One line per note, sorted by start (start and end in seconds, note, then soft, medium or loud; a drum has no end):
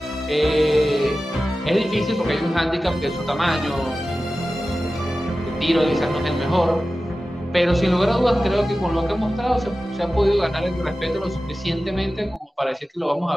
0.00 2.67 C3 medium
0.00 0.11 G3 loud
0.00 2.67 G3 loud
0.00 2.86 G3 loud
0.00 2.69 C4 loud
0.00 2.82 C4 loud
0.00 0.11 E4 loud
0.00 2.69 E4 medium
0.00 2.82 C5 loud
0.00 0.41 E5 loud
0.00 2.86 E5 loud
0.00 0.41 E6 loud
0.13 0.31 C2 medium
0.13 taiko rim medium
0.43 0.52 C2 loud
0.43 0.62 C2 loud
0.43 0.52 C2 loud
0.43 0.61 C3 loud
0.43 0.71 G3 loud
0.43 0.71 E4 loud
0.43 1.02 E5 loud
0.43 1.02 E6 loud
0.43 taiko loud
0.73 0.82 C2 medium
0.73 0.83 C2 medium
0.73 0.92 C3 medium
0.73 0.81 F3 medium
0.73 0.92 G3 medium
0.73 0.81 D4 medium
1.04 1.22 C2 medium
1.04 1.34 D5 loud
1.04 1.34 D6 loud
1.04 taiko mid medium
1.33 1.42 C2 loud
1.33 1.53 C2 loud
1.33 1.43 C2 loud
1.33 1.52 C3 loud
1.33 1.62 G3 loud
1.33 1.62 E4 loud
1.33 1.49 C5 loud
1.33 1.49 C6 loud
1.33 taiko medium
1.49 1.65 A#4 loud
1.49 1.64 A#5 loud
1.64 1.72 C2 medium
1.64 1.83 C2 medium
1.64 1.73 C2 medium
1.64 1.83 E3 medium
1.64 1.73 F3 medium
1.64 1.73 D4 medium
1.64 2.25 C5 loud
1.64 2.24 C6 loud
1.64 taiko mid medium
1.94 2.03 C2 medium
1.94 2.13 C3 medium
1.94 2.03 G3 medium
1.94 2.13 G3 medium
1.94 2.02 E4 loud
1.94 taiko low-mid loud
2.25 2.33 C2 loud
2.25 2.43 C2 loud
2.25 2.34 C2 loud
2.25 2.44 C3 loud
2.25 2.53 G3 loud
2.25 2.53 E4 loud
2.25 2.55 G4 loud
2.25 2.55 G5 loud
2.25 taiko high loud
2.56 2.74 C2 medium
2.56 taiko low loud
2.84 7.67 F1 loud
2.84 7.66 F2 loud
2.84 3.04 F2 loud
2.84 7.66 C3 loud
2.84 3.14 F3 loud
2.84 3.04 F3 loud
2.84 7.70 G#3 loud
2.84 7.66 G#3 loud
2.84 7.66 C4 loud
2.84 7.67 C4 loud
2.84 7.67 F4 loud
2.84 3.14 F4 loud
2.84 7.66 C5 loud
2.84 3.42 C5 loud
2.84 7.70 F5 loud
2.84 3.42 C6 loud
2.84 taiko loud
3.16 3.34 F3 medium
3.16 3.46 G#3 medium
3.16 3.35 C4 medium
3.16 3.46 G#4 medium
3.45 3.64 F2 medium
3.45 3.77 F3 medium
3.45 3.77 F4 medium
3.45 3.66 D#5 loud
3.45 3.66 D#6 loud
3.45 taiko mid medium
3.66 3.86 F5 loud
3.66 3.87 F6 loud
3.76 3.95 F2 loud
3.76 3.95 F3 loud
3.76 4.07 G#3 medium
3.76 4.07 G#4 medium
3.76 taiko medium
3.86 4.06 G5 loud
3.86 4.07 G6 loud
4.06 4.25 F2 medium
4.06 4.35 F3 medium
4.06 4.25 G#3 medium
4.06 4.35 F4 medium
4.06 4.96 F5 loud
4.06 4.98 F6 loud
4.06 taiko mid medium
4.37 4.56 F3 medium
4.37 4.67 G#3 medium
4.37 4.56 C4 medium
4.37 4.68 G#4 medium
4.67 4.86 F2 loud
4.67 4.86 F3 loud
4.67 4.98 F3 medium
4.67 4.98 F4 medium
4.67 taiko medium
4.97 5.16 F2 medium
4.97 5.28 G#3 medium
4.97 5.29 G#4 medium
4.97 5.27 D5 loud
4.97 5.28 D6 loud
5.28 5.46 F2 loud
5.28 5.46 F3 loud
5.28 5.57 F3 medium
5.28 5.57 F4 medium
5.28 7.41 C5 medium
5.28 7.40 C6 loud
5.28 taiko loud
5.58 5.77 F3 medium
5.58 5.89 G#3 medium
5.58 5.77 C4 medium
5.58 5.89 G#4 medium
5.89 6.07 F2 medium
5.89 6.19 F3 medium
5.89 6.19 F4 medium
5.89 taiko mid medium
6.19 6.38 F2 loud
6.19 6.37 F3 loud
6.19 6.49 G#3 medium
6.19 6.49 G#4 medium
6.19 taiko medium
6.49 6.68 F2 medium
6.49 6.78 F3 medium
6.49 6.67 G#3 medium
6.49 6.78 F4 medium
6.49 taiko mid medium
6.79 6.98 F3 medium
6.79 7.10 G#3 medium
6.79 6.98 C4 medium
6.79 7.10 G#4 medium
7.10 7.29 F2 loud
7.10 7.28 F3 loud
7.10 7.40 F3 medium
7.10 7.41 F4 medium
7.10 taiko medium
7.40 7.59 F2 medium
7.40 7.71 G#3 medium
7.40 7.71 G#4 medium
7.70 12.32 C2 medium
7.70 7.89 C2 loud
7.70 12.32 C2 medium
7.70 7.88 C3 loud
7.70 12.21 C3 loud
7.70 12.21 E3 medium
7.70 7.99 E3 medium
7.70 12.36 E3 medium
7.70 12.36 C4 loud
7.70 12.21 C4 loud
7.70 12.21 E4 loud
7.70 8.27 E4 medium
7.70 7.99 E4 medium
7.70 12.36 C5 medium
7.70 8.27 E5 loud
7.70 12.36 E5 medium
7.70 taiko loud
8.00 8.19 C3 medium
8.00 8.19 G3 medium
8.00 8.31 G3 medium
8.00 8.31 G4 medium
8.31 8.50 C2 medium
8.31 8.60 E3 medium
8.31 8.60 E4 medium
8.31 8.91 G#4 loud
8.31 8.92 G#5 loud
8.31 taiko mid medium
8.61 8.80 C2 loud
8.61 8.79 C3 loud
8.61 8.90 E3 medium
8.61 8.90 E4 medium
8.61 taiko medium
8.91 9.10 C2 medium
8.91 9.10 E3 medium
8.91 9.20 E3 medium
8.91 9.20 E4 medium
8.91 9.52 G4 medium
8.91 9.50 G5 medium
8.91 taiko mid medium
9.22 9.41 C3 medium
9.22 9.40 G3 medium
9.22 9.53 G3 medium
9.22 9.53 G4 medium
9.52 9.71 C2 loud
9.52 9.70 C3 loud
9.52 9.83 E3 medium
9.52 9.83 E4 medium
9.52 10.12 G4 medium
9.52 10.11 G5 loud
9.52 taiko medium
9.83 10.01 C2 medium
9.83 10.13 G3 medium
9.83 10.13 G4 medium
10.12 10.32 C2 loud
10.12 10.31 C3 loud
10.12 10.41 E3 medium
10.12 10.41 E4 medium
10.12 12.25 C5 medium
10.12 12.21 C6 loud
10.12 taiko loud
10.43 10.62 C3 medium
10.43 10.62 G3 medium
10.43 10.74 G3 medium
10.43 10.74 G4 medium
10.73 10.92 C2 medium
10.73 11.04 E3 medium
10.73 11.03 E4 medium
10.73 taiko mid medium
11.04 11.22 C2 loud
11.04 11.22 C3 loud
11.04 11.34 G3 medium
11.04 11.34 G4 medium
11.04 taiko medium
11.34 11.52 C2 medium
11.34 11.52 E3 medium
11.34 11.62 E3 medium
11.34 11.63 E4 medium
11.34 taiko mid medium
11.65 11.83 C3 medium
11.65 11.83 G3 medium
11.65 11.95 G3 medium
11.65 11.95 G4 medium
11.95 12.13 C2 medium
11.95 12.13 C3 loud
11.95 12.25 E3 medium
11.95 12.25 E4 medium
11.95 taiko medium
12.25 12.36 C2 medium
12.25 12.36 G3 medium
12.25 12.36 G4 soft